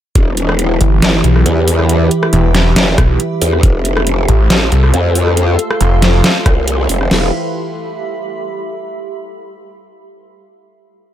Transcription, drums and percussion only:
0.15 kick, closed hi-hat
0.37 closed hi-hat
0.49 cross-stick
0.59 closed hi-hat
0.81 closed hi-hat
1.02 snare, closed hi-hat
1.24 closed hi-hat
1.36 cross-stick
1.46 closed hi-hat
1.68 open hi-hat
1.79 cross-stick
1.89 closed hi-hat
2.11 closed hi-hat
2.23 cross-stick
2.33 closed hi-hat
2.55 snare, closed hi-hat
2.76 snare, closed hi-hat
2.98 kick, cross-stick, closed hi-hat
3.20 closed hi-hat
3.42 open hi-hat
3.53 cross-stick
3.63 kick, closed hi-hat
3.85 closed hi-hat
3.97 cross-stick
4.07 closed hi-hat
4.28 closed hi-hat
4.50 snare, closed hi-hat
4.72 closed hi-hat
4.84 cross-stick
4.94 closed hi-hat
5.15 open hi-hat
5.27 cross-stick
5.37 closed hi-hat
5.59 closed hi-hat
5.71 cross-stick
5.81 closed hi-hat
6.02 snare, closed hi-hat
6.24 snare, closed hi-hat
6.46 kick, cross-stick, closed hi-hat
6.68 closed hi-hat
6.89 open hi-hat
7.01 cross-stick
7.11 snare, crash

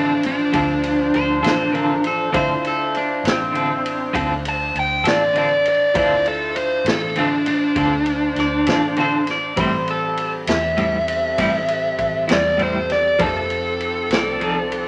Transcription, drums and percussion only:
0.23 ride
0.53 kick, ride
0.83 ride
1.14 ride
1.44 snare, ride
1.75 ride
2.04 ride
2.34 kick, ride
2.65 ride
2.95 ride
3.25 snare, ride
3.55 ride
3.86 ride
4.15 kick, ride
4.45 ride
4.76 ride
5.05 snare, ride
5.36 ride
5.65 ride
5.95 kick, ride
6.26 ride
6.56 ride
6.86 snare, ride
7.16 ride
7.46 ride
7.76 kick, ride
8.06 ride
8.36 snare, ride
8.67 snare, ride
8.97 ride
9.27 snare, ride
9.57 kick, ride
9.88 ride
10.17 ride
10.47 snare, ride
10.78 ride
11.08 ride
11.38 kick, ride
11.68 ride
11.99 kick, ride
12.29 snare, ride
12.59 ride
12.90 snare, ride
13.19 kick, ride
13.50 ride
13.80 ride
14.11 snare, ride
14.41 ride
14.72 ride

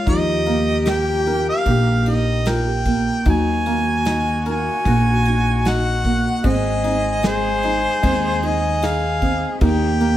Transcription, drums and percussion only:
0.07 kick, ride
0.46 ride
0.85 snare, ride
1.26 ride
1.66 kick, ride
2.06 ride
2.45 snare, ride
2.85 kick, ride
3.25 kick, ride
3.66 ride
4.05 snare, ride
4.45 ride
4.85 kick, ride
5.25 ride
5.65 snare, ride
6.05 kick, ride
6.44 kick, ride
6.84 ride
7.23 snare, ride
7.63 ride
8.03 kick, ride
8.43 ride
8.82 snare, ride
9.22 kick, ride
9.61 kick, ride
10.00 ride

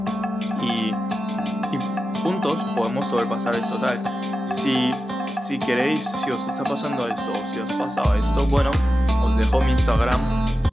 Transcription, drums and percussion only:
0.06 closed hi-hat, low woodblock
0.24 low woodblock
0.41 closed hi-hat
0.51 low woodblock
0.69 low woodblock
0.76 closed hi-hat
0.93 low woodblock
1.11 closed hi-hat, low woodblock
1.28 closed hi-hat
1.38 low woodblock
1.46 closed hi-hat
1.63 closed hi-hat, low woodblock
1.80 closed hi-hat, low woodblock
1.97 low woodblock
2.15 closed hi-hat
2.25 low woodblock
2.43 low woodblock
2.49 closed hi-hat
2.60 low woodblock
2.77 low woodblock
2.84 closed hi-hat
3.01 low woodblock
3.18 closed hi-hat, low woodblock
3.46 low woodblock
3.53 closed hi-hat
3.63 low woodblock
3.88 closed hi-hat, low woodblock
4.06 low woodblock
4.23 closed hi-hat
4.33 low woodblock
4.51 low woodblock
4.57 closed hi-hat
4.75 low woodblock
4.92 closed hi-hat, low woodblock
5.20 low woodblock
5.27 closed hi-hat
5.37 low woodblock
5.61 closed hi-hat, low woodblock
5.80 low woodblock
5.96 closed hi-hat
6.06 low woodblock
6.23 low woodblock
6.31 closed hi-hat
6.49 low woodblock
6.65 closed hi-hat, low woodblock
6.83 closed hi-hat
6.93 low woodblock
7.00 closed hi-hat
7.10 low woodblock
7.34 closed hi-hat, low woodblock
7.53 closed hi-hat
7.69 closed hi-hat
7.80 low woodblock
7.97 low woodblock
8.03 kick, closed hi-hat
8.39 closed hi-hat
8.49 tambourine
8.57 kick
8.67 low woodblock
8.74 clap, closed hi-hat
9.09 closed hi-hat
9.43 closed hi-hat
9.53 low woodblock
9.78 closed hi-hat
9.88 tambourine
9.95 kick
10.13 clap, closed hi-hat
10.47 closed hi-hat

